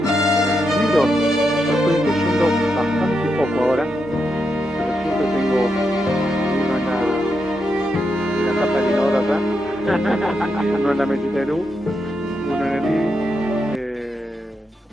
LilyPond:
<<
  \new Staff \with { instrumentName = "Violin section" } { \time 6/8 \key ees \lydian \tempo 4. = 61 f''4 ees''8 d''4 c''8 | bes'4. r4. | f'2.~ | f'2. |
ees'2. | ees'2~ ees'8 r8 | d'2. | }
  \new Staff \with { instrumentName = "Cello" } { \time 6/8 \key ees \lydian ees'4. d'4. | ees'4. g'8 f'8 ees'8 | ees'4. g'4. | ees'4. f'8 ees'8 g'8 |
f'4. ees'8 f'8 g'8 | aes'2~ aes'16 r8. | f'4. g'4. | }
  \new Staff \with { instrumentName = "Felt piano" } { \time 6/8 \key ees \lydian << { r2. | r2. | bes'4 f''8 ees''4 d''8 | c''4. bes'4. |
aes'4 ees''8 d''4. | c''2~ c''8 r8 | a'4 f''8 ees''4 d''8 | } \\ { g,16 d'16 bes'16 d'16 bes'16 d'16 bes'16 a'16 bes'16 d'16 bes'16 d'16 | g,16 bes16 bes'16 d'16 bes'16 d'16 bes'16 a'16 bes'16 d'16 bes'16 d'16 | ees,4. <g ees' f'>4. | ees,4. <g ees' f'>4. |
f,4. <aes ees' f'>4. | f,4. <aes ees' f'>4. | f,4. <d a f'>4. | } >> }
  \new Staff \with { instrumentName = "Ambient pad" } { \time 6/8 \key ees \lydian <ees bes bes'>2.~ | <ees bes bes'>2. | <ees' f' g'>2.~ | <ees' f' g'>2. |
<aes ees' f'>2.~ | <aes ees' f'>2. | <d f' a'>2. | }
  \new Staff \with { instrumentName = "Viola" } { \time 6/8 \key ees \lydian d'4. d'4. | d'2~ d'8 r8 | g2.~ | g2. |
aes2. | aes2~ aes8 r8 | a2. | }
>>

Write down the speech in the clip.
eh, libros, yo estoy leyendo bastante poco ahora, pero siempre tengo uno en la en la tapa del inodoro atrás, uno en la mesita de luz, uno en el living, eh,